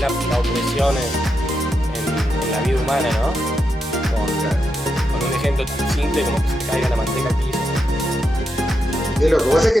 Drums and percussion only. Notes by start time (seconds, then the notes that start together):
0.09 open hi-hat, ride
0.21 snare, closed hi-hat, cabasa
0.32 kick, snare, clap, closed hi-hat, cabasa
0.44 snare, closed hi-hat, cabasa
0.56 snare, open hi-hat, ride
0.67 snare, closed hi-hat, cabasa
0.79 kick, closed hi-hat, crash, cabasa
0.91 closed hi-hat, cabasa
1.02 open hi-hat, ride
1.14 closed hi-hat, cabasa
1.25 kick, clap, closed hi-hat, cabasa
1.37 closed hi-hat, cabasa
1.49 open hi-hat, ride
1.60 closed hi-hat, cabasa
1.72 kick, closed hi-hat, cabasa
1.84 closed hi-hat, cabasa
1.95 open hi-hat, ride
2.07 closed hi-hat, cabasa
2.18 kick, clap, closed hi-hat, cabasa
2.30 closed hi-hat, cabasa
2.42 open hi-hat, ride
2.53 closed hi-hat, cabasa
2.65 kick, closed hi-hat, cabasa
2.77 clap, closed hi-hat, cabasa
2.88 open hi-hat, ride
3.00 closed hi-hat, cabasa
3.12 kick, clap, closed hi-hat, cabasa
3.23 closed hi-hat, cabasa
3.35 open hi-hat, ride
3.46 closed hi-hat, cabasa
3.58 kick, closed hi-hat, cabasa
3.70 closed hi-hat, cabasa
3.81 open hi-hat, ride
3.93 closed hi-hat, cabasa
4.05 kick, clap, closed hi-hat, cabasa
4.16 closed hi-hat, cabasa
4.28 open hi-hat, ride
4.39 closed hi-hat, cabasa
4.51 kick, closed hi-hat, cabasa
4.63 closed hi-hat, cabasa
4.74 open hi-hat, ride
4.86 closed hi-hat, cabasa
4.98 kick, clap, closed hi-hat, cabasa
5.09 closed hi-hat, cabasa
5.21 open hi-hat, ride
5.32 closed hi-hat, cabasa
5.44 kick, closed hi-hat, cabasa
5.56 closed hi-hat, cabasa
5.67 open hi-hat, ride
5.79 closed hi-hat, cabasa
5.91 kick, clap, closed hi-hat, cabasa
6.02 closed hi-hat, cabasa
6.14 open hi-hat, ride
6.25 closed hi-hat, cabasa
6.37 kick, closed hi-hat, cabasa
6.49 clap, closed hi-hat, cabasa
6.60 open hi-hat, ride
6.72 closed hi-hat, cabasa
6.84 kick, clap, closed hi-hat, cabasa
6.95 closed hi-hat, cabasa
7.07 open hi-hat, ride
7.18 closed hi-hat, cabasa
7.30 kick, closed hi-hat, cabasa
7.42 closed hi-hat, cabasa
7.53 open hi-hat, ride
7.65 closed hi-hat, cabasa
7.76 kick, clap, closed hi-hat, cabasa
7.88 closed hi-hat, cabasa
8.00 open hi-hat, ride
8.11 closed hi-hat, cabasa
8.23 kick, closed hi-hat, cabasa
8.35 closed hi-hat, cabasa
8.46 open hi-hat, ride
8.58 closed hi-hat, cabasa
8.70 kick, clap, closed hi-hat, cabasa
8.81 closed hi-hat, cabasa
8.93 open hi-hat, ride
9.04 closed hi-hat, cabasa
9.16 kick, closed hi-hat, cabasa
9.28 closed hi-hat, cabasa
9.39 open hi-hat, ride
9.51 closed hi-hat, cabasa
9.63 kick, clap, closed hi-hat, cabasa